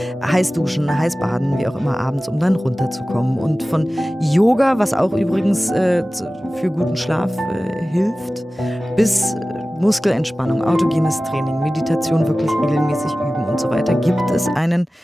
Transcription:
0.00 1.47 B2 medium
0.00 0.46 B3 soft
0.00 0.46 B4 soft
0.00 0.16 D5 medium
0.28 0.76 D4 soft
0.28 0.76 D5 soft
0.58 1.07 F#3 soft
0.58 1.07 B4 soft
0.88 1.38 B3 soft
0.88 1.38 A5 medium
1.19 1.51 F#3 soft
1.19 1.51 B4 soft
1.52 3.35 B2 soft
1.52 2.04 E5 soft
1.84 2.35 B3 soft
1.84 2.35 B4 soft
2.17 2.67 E5 soft
2.48 2.98 G3 soft
2.48 2.97 B4 soft
2.79 3.28 B3 soft
2.79 3.28 G5 medium
3.09 3.39 G3 soft
3.09 3.39 B4 soft
3.38 5.07 A2 soft
3.38 3.85 E5 soft
3.60 3.90 C4 soft
3.68 4.14 C5 soft
3.78 4.09 E3 soft
3.97 4.28 C4 soft
3.97 4.43 G5 soft
4.26 4.72 C5 soft
4.54 4.83 D5 soft
4.73 5.04 C4 soft
4.84 5.12 C5 soft
5.12 6.78 A2 soft
5.12 5.57 D5 soft
5.30 5.61 C4 soft
5.40 5.85 C5 soft
5.50 5.80 A3 soft
5.68 5.98 C4 soft
5.68 6.14 F#5 medium
5.96 6.42 C5 soft
6.25 6.53 D5 soft
6.43 6.74 C4 soft
6.53 6.81 C5 soft
6.80 8.54 B2 medium
6.80 7.27 D5 soft
7.00 7.31 B3 soft
7.09 7.56 B4 soft
7.18 7.50 F#3 soft
7.38 7.70 B3 soft
7.38 7.86 A5 medium
7.67 8.16 B4 soft
7.97 8.28 C5 soft
8.18 8.51 B3 soft
8.28 8.59 B4 soft
8.59 10.41 B2 soft
8.59 9.09 E5 soft
8.80 9.13 B3 soft
8.90 9.41 B4 soft
9.01 9.34 G3 soft
9.22 9.55 B3 soft
9.22 9.72 G5 medium
9.53 10.03 B4 soft
9.84 10.15 C5 soft
10.04 10.37 B3 soft
10.15 10.46 B4 soft
10.45 12.15 A2 medium
10.45 10.69 E5 medium
10.61 10.84 C5 soft
10.65 10.96 E3 soft
10.75 10.98 C6 medium
10.85 11.15 C4 soft
10.90 11.13 E5 soft
11.04 11.27 G5 medium
11.19 11.42 E5 soft
11.33 11.56 C6 soft
11.48 11.71 E5 soft
11.62 11.85 G5 medium
11.76 11.99 E5 medium
11.81 12.11 C4 soft
11.92 12.14 C5 medium
12.01 12.19 E3 soft
12.06 12.19 E5 medium
12.20 13.86 A2 medium
12.20 12.42 D5 medium
12.34 12.68 A3 soft
12.34 12.56 C5 medium
12.48 12.70 C6 medium
12.58 12.88 C4 medium
12.58 12.85 D5 medium
12.76 13.07 D4 medium
12.76 12.99 F#5 medium
12.92 13.14 D5 medium
13.06 13.28 C6 medium
13.20 13.42 D5 medium
13.35 13.56 F#5 medium
13.48 13.70 D5 medium
13.53 13.82 C4 medium
13.62 13.84 C5 medium
13.71 13.89 A3 medium
13.71 13.86 D5 medium
13.88 14.56 B2 medium
13.88 14.11 D5 medium
14.03 14.25 B4 medium
14.08 14.38 F#3 medium
14.18 14.40 B5 medium
14.26 14.56 B3 medium
14.31 14.54 D5 medium
14.46 14.56 D4 medium
14.46 14.56 A5 medium

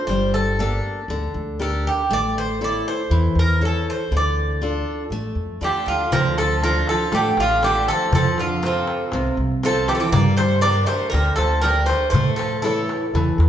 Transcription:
0.07 0.78 G1 medium
0.07 0.58 G3 medium
0.07 0.31 C5 medium
0.34 0.57 A4 medium
0.59 1.00 A#3 medium
0.59 1.00 D4 soft
0.59 1.00 G4 soft
0.59 1.31 A4 medium
1.08 1.26 D2 medium
1.08 1.59 D3 medium
1.34 1.87 D2 medium
1.59 2.00 D4 soft
1.59 2.00 G4 soft
1.59 1.84 A4 medium
1.59 2.00 A#4 soft
1.87 2.12 G4 medium
2.10 2.80 A1 medium
2.10 2.59 A3 medium
2.10 2.35 D5 medium
2.38 2.60 C5 medium
2.61 3.01 E4 soft
2.61 3.01 A4 soft
2.61 3.01 C#5 soft
2.61 2.86 D5 medium
2.88 3.39 C5 medium
3.10 3.28 E2 medium
3.10 3.60 E3 medium
3.35 3.88 E2 medium
3.35 3.61 A#4 medium
3.61 4.02 E4 soft
3.61 4.02 A4 soft
3.61 3.87 A4 medium
3.61 4.02 C#5 soft
3.90 4.14 C5 medium
4.11 4.82 D2 medium
4.11 4.60 D3 medium
4.17 5.61 D5 medium
4.62 5.02 D4 soft
4.62 5.02 F4 soft
4.62 5.02 A4 soft
5.10 5.28 A1 medium
5.10 5.61 A3 medium
5.35 5.59 F2 medium
5.61 5.84 E2 medium
5.61 5.85 D3 medium
5.61 6.02 D4 soft
5.61 6.02 F4 soft
5.61 5.89 G4 medium
5.61 6.02 A4 soft
5.86 6.10 D2 medium
5.86 6.10 D3 medium
5.86 6.14 F4 medium
6.11 6.82 D2 medium
6.11 6.61 D3 medium
6.11 6.35 F3 medium
6.11 6.36 A#4 loud
6.11 darbuka dum medium
6.26 darbuka tek soft
6.38 6.61 F3 medium
6.38 6.61 A4 medium
6.38 darbuka tek medium
6.51 darbuka tek soft
6.63 6.87 F3 medium
6.63 7.03 D4 soft
6.63 7.03 F4 soft
6.63 7.03 A4 soft
6.63 6.86 A#4 loud
6.63 darbuka tek medium
6.87 7.12 F3 medium
6.87 7.14 A4 medium
6.87 darbuka tek medium
7.00 darbuka tek soft
7.12 7.30 A1 medium
7.12 7.38 D3 medium
7.12 7.61 A3 medium
7.12 7.37 G4 medium
7.12 darbuka tek medium
7.25 darbuka tek soft
7.37 7.90 A1 loud
7.37 7.62 D3 medium
7.37 7.62 F4 medium
7.37 darbuka tek medium
7.51 darbuka tek soft
7.62 7.88 D3 medium
7.62 8.03 D4 soft
7.62 8.03 F4 soft
7.62 7.88 G4 medium
7.62 8.03 A4 soft
7.62 darbuka tek medium
7.88 8.13 F3 medium
7.88 8.11 A4 medium
7.88 darbuka tek medium
8.12 8.82 F2 medium
8.12 8.61 F3 medium
8.12 8.37 F3 medium
8.12 8.40 A4 medium
8.12 darbuka dum medium
8.26 darbuka tek soft
8.38 8.62 D3 medium
8.38 8.65 F4 medium
8.38 darbuka tek medium
8.50 darbuka tek soft
8.63 9.36 C3 medium
8.63 9.03 C4 medium
8.63 9.03 F4 soft
8.63 9.36 F4 medium
8.63 9.03 A4 medium
8.63 darbuka tek medium
8.87 darbuka tek medium
9.00 darbuka tek soft
9.12 9.30 C2 medium
9.12 9.62 C3 medium
9.12 darbuka tek medium
9.25 darbuka tek soft
9.37 9.90 C2 medium
9.51 darbuka tek soft
9.63 9.87 F3 medium
9.63 10.03 C4 soft
9.63 10.04 F4 soft
9.63 10.04 A4 soft
9.63 9.88 A4 medium
9.63 darbuka tek medium
9.76 darbuka tek soft
9.88 9.94 E3 medium
9.88 9.94 G4 medium
9.88 darbuka tek medium
9.95 10.01 F3 medium
9.95 10.00 A4 medium
10.00 10.12 E3 medium
10.00 10.12 G4 medium
10.12 10.83 G2 medium
10.12 10.62 G3 medium
10.12 10.36 A#3 medium
10.12 10.37 D5 loud
10.12 darbuka dum loud
10.26 darbuka tek soft
10.37 10.61 A3 medium
10.37 10.61 C5 medium
10.37 darbuka tek medium
10.51 darbuka tek soft
10.61 10.86 A#3 medium
10.61 11.04 D4 soft
10.61 11.04 G4 soft
10.61 11.05 A#4 medium
10.61 10.86 D5 loud
10.61 darbuka tek medium
10.86 11.11 A3 medium
10.86 11.09 C5 medium
10.86 darbuka tek medium
11.02 darbuka tek soft
11.10 11.31 D2 medium
11.10 11.36 G3 medium
11.10 11.35 A#4 medium
11.14 11.63 D3 medium
11.14 darbuka tek medium
11.27 darbuka tek soft
11.36 11.91 D2 medium
11.36 11.61 F3 medium
11.36 11.61 A4 medium
11.36 darbuka tek medium
11.51 darbuka tek soft
11.61 11.87 G3 medium
11.61 12.04 D4 soft
11.61 12.04 G4 soft
11.61 11.86 A#4 medium
11.61 12.05 A#4 soft
11.61 darbuka tek medium
11.77 darbuka tek soft
11.86 12.10 A3 medium
11.86 12.09 C5 medium
11.86 darbuka tek medium
12.10 12.84 A2 medium
12.10 12.36 A3 medium
12.10 12.35 C5 medium
12.14 12.63 A3 medium
12.14 darbuka dum medium
12.36 12.61 F3 medium
12.36 12.61 A4 medium
12.36 darbuka tek medium
12.53 darbuka tek soft
12.62 13.35 E3 medium
12.62 13.04 E4 soft
12.62 13.35 A4 medium
12.62 13.05 A4 soft
12.62 13.05 C#5 medium
12.62 darbuka tek medium
12.89 darbuka tek medium
13.02 darbuka tek soft
13.14 13.32 E2 medium
13.14 13.48 E3 medium
13.14 darbuka tek medium
13.14 darbuka dum medium
13.38 13.48 E2 medium
13.38 darbuka tek medium

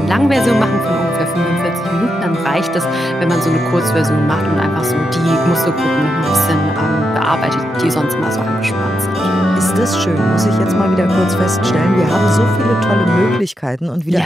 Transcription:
0.00 0.33 G2 medium
0.00 0.36 G2 medium
0.00 0.30 A3 soft
0.00 0.31 C4 soft
0.00 0.32 E4 soft
0.34 0.82 C3 soft
0.34 0.83 C3 medium
0.34 3.27 C4 soft
0.34 3.27 E4 soft
0.34 0.61 C5 medium
0.60 0.86 D5 medium
0.85 1.31 E3 soft
0.85 1.35 E3 soft
0.85 1.11 E5 medium
1.10 1.35 D5 medium
1.35 1.81 F3 soft
1.35 1.84 F3 soft
1.35 1.59 C5 medium
1.59 1.70 D5 medium
1.83 2.30 G3 soft
1.83 2.36 G3 soft
1.83 2.08 E5 medium
2.07 2.30 F5 medium
2.31 2.79 E3 soft
2.31 2.82 E3 soft
2.31 2.58 E5 medium
2.56 2.79 D5 medium
2.80 3.28 C3 soft
2.80 3.34 C3 medium
2.80 3.29 C5 medium
3.30 3.83 B2 medium
3.30 3.77 B2 soft
3.30 5.23 F4 soft
3.30 5.24 G4 soft
3.30 3.81 D5 medium
3.80 4.30 A2 medium
3.80 4.26 A2 soft
3.80 4.07 B4 medium
4.05 4.32 G4 medium
4.30 4.78 G2 medium
4.30 4.75 G2 soft
4.30 4.55 A4 medium
4.56 4.79 G4 medium
4.80 5.25 B2 soft
4.80 5.28 B2 soft
4.80 5.28 G4 medium
5.26 5.74 C3 soft
5.26 5.78 C3 medium
5.26 6.23 E4 soft
5.26 6.24 G4 soft
5.26 5.53 A4 medium
5.55 5.65 B4 medium
5.78 6.23 C4 soft
5.78 6.26 C4 medium
5.78 6.02 C5 medium
6.03 6.29 A4 medium
6.23 6.72 B3 soft
6.23 6.73 D4 soft
6.23 9.15 G4 soft
6.27 6.72 G2 soft
6.27 6.75 G2 medium
6.27 6.78 G4 medium
6.76 7.21 A2 soft
6.76 7.24 A2 medium
6.76 7.00 B4 medium
7.01 7.27 A4 medium
7.25 7.70 C3 soft
7.25 7.74 C3 medium
7.25 7.48 G4 medium
7.49 7.60 A4 medium
7.74 8.22 B2 medium
7.74 8.19 B2 soft
7.74 7.85 B4 medium
8.00 8.21 C5 medium
8.22 8.68 A2 soft
8.22 8.71 A2 medium
8.22 8.33 B4 medium
8.46 8.57 A4 medium
8.70 9.16 G2 medium
8.70 9.19 G2 medium
8.70 9.20 G4 medium
9.15 9.65 C4 soft
9.15 11.09 D4 soft
9.15 9.44 A4 medium
9.20 9.65 F#2 medium
9.20 9.72 F#2 medium
9.43 9.69 F#4 medium
9.68 10.13 G2 soft
9.68 10.20 G2 medium
9.68 9.92 G4 medium
9.92 10.03 E4 medium
10.17 10.61 A2 soft
10.17 10.66 A2 medium
10.17 10.42 F#4 medium
10.40 10.65 E4 medium
10.65 11.10 F#2 soft
10.65 11.16 F#2 medium
10.65 11.15 E4 medium
11.09 12.06 B3 soft
11.09 12.07 D4 soft
11.09 11.36 F4 medium
11.14 11.59 G2 soft
11.14 11.66 G2 medium
11.37 11.64 G4 medium
11.62 12.08 B2 medium
11.62 12.12 B2 medium
11.62 12.10 A4 medium
12.07 13.42 B3 soft
12.07 13.42 D4 soft
12.07 13.42 E4 soft
12.07 12.58 B4 medium
12.12 12.56 G#2 soft
12.12 12.59 G#2 medium
12.58 13.04 A2 soft
12.58 13.10 A2 medium
12.58 12.81 D5 medium
12.82 13.05 C5 medium
13.06 13.42 B2 medium
13.06 13.30 B4 medium
13.30 13.42 C5 medium

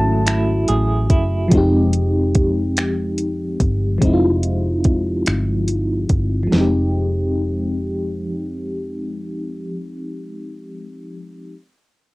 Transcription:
0.00 0.65 G#1 medium
0.00 1.46 F#3 medium
0.00 1.52 F#3 medium
0.00 1.50 A3 medium
0.00 1.60 A3 medium
0.00 1.48 C#4 medium
0.00 0.25 E4 medium
0.00 1.49 E4 medium
0.00 1.50 F#4 medium
0.00 0.68 G#4 medium
0.00 1.11 A5 loud
0.26 1.09 E4 medium
0.26 finger snap loud
0.26 closed hi-hat medium
0.68 1.11 A1 medium
0.68 2.10 G#4 medium
0.68 closed hi-hat soft
1.10 1.48 F#1 medium
1.10 1.60 E4 medium
1.10 kick medium
1.10 closed hi-hat soft
1.48 3.96 F3 medium
1.48 3.97 G#3 medium
1.48 kick loud
1.48 closed hi-hat medium
1.52 3.56 F1 loud
1.52 3.98 C4 medium
1.52 3.99 D#4 medium
1.57 4.00 G4 medium
1.93 closed hi-hat soft
2.35 kick medium
2.35 closed hi-hat soft
2.77 finger snap loud
2.77 closed hi-hat medium
3.18 closed hi-hat soft
3.60 3.98 G1 medium
3.60 kick medium
3.60 closed hi-hat soft
3.98 6.42 F3 medium
3.98 6.46 G#3 medium
3.98 kick loud
3.98 closed hi-hat medium
4.02 5.23 F1 medium
4.02 6.48 C4 medium
4.02 6.49 D#4 medium
4.07 4.11 E4 medium
4.13 6.53 F4 medium
4.43 closed hi-hat soft
4.84 kick medium
4.84 closed hi-hat soft
5.26 6.06 G1 medium
5.26 finger snap medium
5.26 closed hi-hat medium
5.68 closed hi-hat soft
6.09 6.48 G1 medium
6.09 kick medium
6.09 closed hi-hat soft
6.43 9.98 F3 medium
6.47 10.02 G#3 medium
6.52 10.08 F1 medium
6.52 10.07 C4 medium
6.52 snare medium
6.56 10.11 D#4 medium
6.61 10.15 G4 medium

